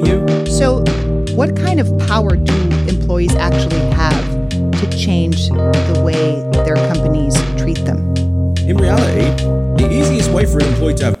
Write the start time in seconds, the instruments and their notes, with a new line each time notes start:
Already playing: tine electric piano D#3 A#3 G4 D5
0.02 tine electric piano D#3 A#3, kick, closed hi-hat
0.07 tine electric piano G4 D5
0.28 snare
0.46 detuned saw bass A#1, closed hi-hat
0.86 snare, closed hi-hat
1.27 detuned saw bass G2, closed hi-hat
1.67 closed hi-hat
2.08 detuned saw bass D#2, closed hi-hat
2.30 kick
2.48 snare, closed hi-hat
2.71 snare
2.89 detuned saw bass A#1, closed hi-hat
3.28 detuned saw bass C2, tine electric piano C3 C4, kick, closed hi-hat
3.33 tine electric piano A#4 D#5
3.52 snare
3.70 detuned saw bass G1, snare, closed hi-hat
3.92 kick
4.11 snare, closed hi-hat
4.51 detuned saw bass F2, closed hi-hat
4.73 snare
4.92 closed hi-hat
5.32 closed hi-hat
5.51 tine electric piano C3 C4
5.56 tine electric piano A#4 D#5
5.73 snare, closed hi-hat
5.95 closed hi-hat
6.13 snare, closed hi-hat
6.52 tine electric piano C3 C4, kick, closed hi-hat
6.56 tine electric piano A#4 D#5
6.76 snare
6.94 detuned saw bass G1, closed hi-hat
7.35 snare, closed hi-hat
7.75 detuned saw bass F2, closed hi-hat
8.16 closed hi-hat
8.57 closed hi-hat
8.75 tine electric piano C3 C4, kick
8.80 tine electric piano A#4 D#5
8.97 snare, closed hi-hat
9.20 detuned saw bass C2, snare
9.38 detuned saw bass C2, closed hi-hat
9.76 detuned saw bass D#2, tine electric piano D#3 A#3, kick, closed hi-hat
9.81 tine electric piano G4 D5
10.01 snare
10.19 detuned saw bass A#1, snare, closed hi-hat
10.41 kick
10.60 snare, closed hi-hat
11.00 detuned saw bass G2, closed hi-hat